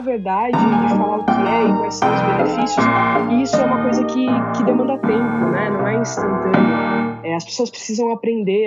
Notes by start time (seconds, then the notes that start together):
0.53 D#1 D#2 A#5
0.72 G#5
0.90 G3 D#4 A#4
1.28 A#1 A#2 G5
1.46 A#5
1.65 G3 D#4 A#4
2.02 F1 F2 G5
2.39 C4 D#4 A4 F5
2.58 G#5
2.78 A#1 A#2
2.96 G5
3.15 A#3 D4 G#4 F5
3.53 D#1 D#2 D#5
3.91 A#3 D#4 G4
4.28 A#1 A#2
4.66 A#3 D#4 G4
5.03 D#1 D#2
5.41 D1 D2
5.79 C2
6.17 D1 D2
6.54 D#2 A#2 G3 A#3 D#4 G4